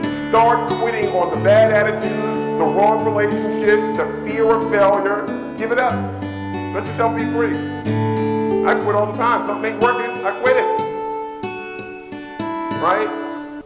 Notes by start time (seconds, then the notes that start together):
0.03 D2 D3 D4
0.36 D3
0.68 D3 F#4
1.02 F#4
1.34 A2
1.66 D3
2.01 D2 D3 A3 D4 F#4
2.35 D4
2.67 F#4
2.99 A2
3.31 A3
3.63 D4
3.95 D2
4.29 C#4
4.61 E4
4.93 D2
5.27 B3
5.58 C#4
5.89 G2
6.22 D4
6.54 F#4
6.85 D3
7.19 B3
7.53 D4
7.85 A2 D3 A3 D4 E4
8.16 D4
8.51 G4
8.80 A2
9.14 C#4
9.47 F#4
9.81 D2 F#4
10.15 D4
10.46 A4
10.79 D3 A4
11.43 F#4
11.79 D2
12.12 D4
12.39 E4
12.71 D4
12.76 D3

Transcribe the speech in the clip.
start quitting on the bad attitudes, the wrong relationships, the fear of failure. Give it up. Let yourself be free. I quit all the time. Something ain't working, I quit it. Right?